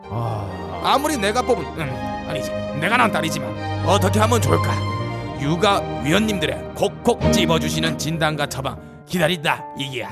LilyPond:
<<
  \new Staff \with { instrumentName = "Violin section" } { \time 4/4 \key ees \major \tempo 4 = 135 g''8 aes''8 bes''8 c'''8 bes''8 d'''8 c'''8 bes''8 | aes''4 ees''2~ ees''8 r8 | g''8 aes''8 bes''8 d'''8 c'''4. f''8 | ees''2.~ ees''8 r8 |
ees''8 r2. r8 | }
  \new Staff \with { instrumentName = "Violin section" } { \time 4/4 \key ees \major c''4 bes'4 g''4 f''4 | ees''2 c''2 | ees''4 d''4 c''4 bes'4 | g''2.~ g''8 r8 |
<ees' bes'>8 r2. r8 | }
  \new Staff \with { instrumentName = "Viola section" } { \time 4/4 \key ees \major <g' bes'>16 <ees' g'>16 <g' bes'>16 <ees' g'>16 <g' bes'>16 <ees' g'>16 <g' bes'>16 <ees' g'>16 <g' bes'>16 <ees' g'>16 <g' bes'>16 <ees' g'>16 <g' bes'>16 <ees' g'>16 <g' bes'>16 <ees' g'>16 | <c' c''>16 <ees' ees''>16 <c' c''>16 <ees' ees''>16 <c' c''>16 <ees' ees''>16 <c' c''>16 <ees' ees''>16 <c' c''>16 <ees' ees''>16 <c' c''>16 <ees' ees''>16 <c' c''>16 <ees' ees''>16 <c' c''>16 <ees' ees''>16 | <ees' bes'>4 <ees' bes'>4 <ees' f'>4 <d' f'>4 | <ees' g'>2.~ <ees' g'>8 r8 |
<g bes>8 r2. r8 | }
  \new Staff \with { instrumentName = "Cello section" } { \clef bass \time 4/4 \key ees \major ees1 | aes,1 | g,2 aes,4 bes,4 | ees2.~ ees8 r8 |
ees,8 r2. r8 | }
  \new Staff \with { instrumentName = "Double bass section" } { \clef bass \time 4/4 \key ees \major ees,1 | aes,,1 | g,,2 aes,,4 bes,,4 | ees,2.~ ees,8 r8 |
ees,8 r2. r8 | }
>>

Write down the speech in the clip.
아, 아무리 내가 뽑은 음 아니지 내가 난 딸이지만 어떻게 하면 좋을까? 육아 위원님들의 콕콕 집어주시는 진단과 처방 기다린다 이기야.